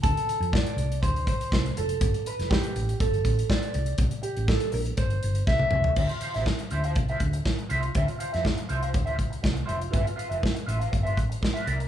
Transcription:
<<
  \new Staff \with { instrumentName = "Clean electric guitar" } { \time 4/4 \key d \minor \tempo 4 = 121 a'4 d''4 c''8 c''4 a'8~ | a'8 b'8 g'4 a'4 d''4 | r8 g'8 a'8 bes'8 c''4 e''4 | <f' c'' e''>16 r16 <f' c'' f''>16 <f' c'' e''>16 r8 <f' c'' e''>16 <f' c'' f''>16 r16 <f' c'' e''>16 r4 <f' c'' e''>16 r16 |
<f' c'' e''>16 r16 <f' c'' f''>16 <f' c'' e''>16 r8 <f' c'' e''>16 <f' c'' f''>16 r16 <f' c'' e''>16 r4 <f' c'' e''>16 r16 | <f' b' e''>16 r16 <f' b' f''>16 <f' b' e''>16 r8 <f' b' e''>16 <f' b' f''>16 r16 <f' b' e''>16 r8. <f' b' e''>16 <bes' d'' e''>16 r16 | }
  \new Staff \with { instrumentName = "Fingered electric bass" } { \clef bass \time 4/4 \key d \minor d,16 r8 f,8 r16 c,8 d,8 c,8 c,8 f,,8 | g,,16 r8 f,,8 r16 a,,8 g,,8 a,,8 r8 c,8 | c,16 r8 a,,8 r16 bes,,8 g,,8 g,,8 c,8 c,8 | d,16 r8 a,,8 r16 d,8 c,8 d,8 r8 c,8 |
d,16 r8 f,8 r16 c,8 d,8 c,8 c,8 f,,8 | g,,16 r8 f,,8 r16 a,,8 g,,8 a,,8 r8 c,8 | }
  \new DrumStaff \with { instrumentName = "Drums" } \drummode { \time 4/4 <hh bd>16 hh16 hh16 hh16 <bd sn>16 hh16 hh16 hh16 <hh bd>16 hh16 <hh bd>16 hh16 <bd sn>16 hh16 hh16 hh16 | <hh bd>16 hh16 hh16 <hh sn>16 <bd sn>16 hh16 hh16 hh16 <hh bd>16 hh16 <hh bd>16 hh16 <bd sn>16 hh16 hh16 hh16 | <hh bd>16 hh16 hh16 hh16 <bd sn>16 hh16 hho16 hh16 <hh bd>16 hh16 hh16 hh16 <bd sn>16 tommh16 toml16 tomfh16 | <cymc bd>16 hh16 hh16 <hh sn>16 <bd sn>16 hh16 hh16 hh16 <hh bd>16 hh16 <hh bd>16 hh16 <bd sn>16 hh16 hh16 hh16 |
<hh bd>16 hh16 hh16 <hh sn>16 <bd sn>16 hh16 hh16 hh16 <hh bd>16 hh16 <hh bd>16 hh16 <bd sn>16 hh16 hh16 hh16 | <hh bd>16 hh16 hh16 hh16 <bd sn>16 hh16 hh16 hh16 <hh bd>16 hh16 <hh bd>16 hh16 <bd sn>16 hh16 hh16 hh16 | }
>>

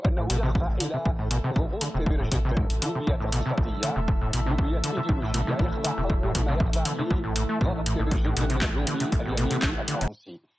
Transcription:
<<
  \new Staff \with { instrumentName = "Analog synth pad" } { \time 4/4 \key c \lydian \tempo 4 = 119 << { <a' e''>1~ | <a' e''>1~ | <a' e''>1~ | <a' e''>1 |
<g' fis''>1 | } \\ { <e a>1~ | <e a>1~ | <e a>1~ | <e a>1~ |
<e a>1 | } >> }
  \new Staff \with { instrumentName = "Acid bass" } { \clef bass \time 4/4 \key c \lydian a,16 a,16 b,16 c16 a,,16 r16 d16 c16 a,16 a,16 b,16 c16 a,,16 r16 d16 c16 | a,16 a,16 b,16 c16 a,,16 r16 d16 c16 a,16 a,16 b,16 c16 a,,16 r16 d16 c16 | a,16 a,16 b,16 c16 a,,16 r16 d16 c16 a,16 a,16 b,16 c16 a,,16 r16 d16 c16 | a,16 a,16 b,16 c16 a,,16 r16 d16 c16 a,16 a,16 a,16 a16 a,16 r16 a,16 a,16 |
a,16 a,16 b,16 c16 a16 r16 d16 c16 a,16 a,16 b,16 c16 a16 r16 d16 c16 | }
  \new Staff \with { instrumentName = "Sub bass" } { \clef bass \time 4/4 \key c \lydian r8 a,,8. a,,16 r8 a,,8. r16 a,,16 r8 e,,16~ | e,,8 a,,8. a,,16 r8 a,,8. r16 a,,16 r8 e,,16~ | e,,8 a,,8. a,,16 r8 a,,8. r16 a,,16 r8 e,,16~ | e,,8 a,,8. a,,16 r8 a,,8. r16 a,,8. a,,16~ |
a,,8 a,,8. a,,16 r8 a,,8. r16 a,,16 r8 e,,16 | }
  \new DrumStaff \with { instrumentName = "Drums" } \drummode { \time 4/4 bd8 hho8 bd8 hho8 bd8 hho8 bd8 hho8 | bd8 <hho bd>8 bd16 hho16 hho8 bd8 hho8 bd8 hho8 | bd8 hho8 bd8 hho8 bd8 hho8 bd8 hho8 | bd8 <hho bd>8 bd16 hho16 hho8 bd8 hho8 bd8 hho8 |
<hh bd>8 hho16 hh16 <hc hh bd>8 hho16 hh16 <hh bd>8 hho16 hh16 <hc hh bd>8 hho16 hh16 | }
>>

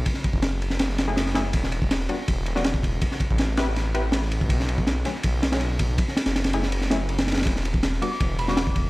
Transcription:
<<
  \new Staff \with { instrumentName = "Synth bell" } { \time 4/4 \key fis \phrygian \tempo 4 = 162 r1 | r1 | r1 | r1 |
r1 | r4. d'''16 d'''16 r8 b''16 d'''4 r16 | }
  \new Staff \with { instrumentName = "Synth stab" } { \time 4/4 \key fis \phrygian r2 r8. <a cis' e' gis'>8. <a cis' e' gis'>16 r16 | r4. <g b d' fis'>16 r4 <g b d' fis'>16 r4 | r4. <c' e' g' b'>16 r8. <c' e' g' b'>16 r4 r16 | r4. <d fis a cis'>16 r4 <d fis a cis'>16 r4 |
r4. <a cis' e' gis'>16 r8. <a cis' e' gis'>16 r4 r16 | r4. <g b d' fis'>16 r4 <g b d' fis'>16 r4 | }
  \new Staff \with { instrumentName = "Detuned saw bass" } { \clef bass \time 4/4 \key fis \phrygian r8. fis,,2.~ fis,,16 | e,,4. r8 e,,2 | r8. a,,2.~ a,,16 | b,,4. r8 b,,2 |
r8. fis,,2.~ fis,,16 | e,,4. r8 e,,2 | }
  \new DrumStaff \with { instrumentName = "Drums" } \drummode { \time 4/4 <bd cymr>16 sn16 <bd cymr>16 bd16 <cymr sn>8 cymr16 sn16 <cymr sn>16 sn16 <cymr sn>8 <cymr sn>16 sn16 <cymr sn>16 sn16 | <bd cymr>16 sn16 cymr16 bd16 <cymr sn>16 sn16 cymr8 <bd cymr>8 cymr16 sn16 <cymr sn>16 bd16 <bd cymr>8 | <bd cymr>16 sn16 <bd cymr>16 bd16 <cymr sn>8 <cymr sn>16 sn16 <cymr sn>8 cymr8 <cymr sn>16 sn16 cymr16 bd16 | <bd cymr>16 sn16 cymr16 bd16 <cymr sn>16 sn16 <cymr sn>8 <bd cymr>8 <cymr sn>16 <cymr sn>16 <cymr sn>8 <bd cymr>8 |
<bd cymr>16 sn16 <cymr sn>16 <cymr sn>16 <cymr sn>16 <cymr sn>16 cymr16 sn16 cymr16 sn16 <cymr sn>8 cymr16 <cymr sn>16 <cymr sn>32 <cymr sn>32 <cymr sn>32 <cymr sn>32 | <bd cymr>16 sn16 cymr16 bd16 <cymr sn>16 sn16 cymr8 <bd cymr>8 cymr16 sn16 <cymr sn>16 bd16 <bd cymr>8 | }
>>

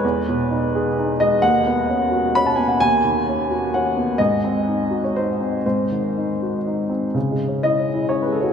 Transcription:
\new Staff \with { instrumentName = "Upright piano" } { \time 3/4 \key cis \minor \tempo 4 = 128 << { b'2~ b'8 dis''8 | fis''2 b''16 a''16 gis''16 fis''16 | gis''2 fis''8 r8 | dis''4.~ dis''16 cis''16 bis'4 |
bis'2~ bis'8 r8 | r4 dis''4 cis''16 b'16 a'16 fis'16 | } \\ { <e, gis>8 b,8 dis'8 gis'8 dis'8 gis8 | dis,8 b8 cis'8 fis'8 cis'8 b8 | dis,8 dis8 cis'8 fis'8 cis'8 b8 | gis,8 bis8 dis'8 fis'8 dis'8 bis8 |
gis,8 dis8 dis'8 fis'8 dis'8 bis8 | \tuplet 3/2 { cis8 gis8 cis'8 e'8 cis'8 e'8 cis'8 gis8 cis'8 } | } >> }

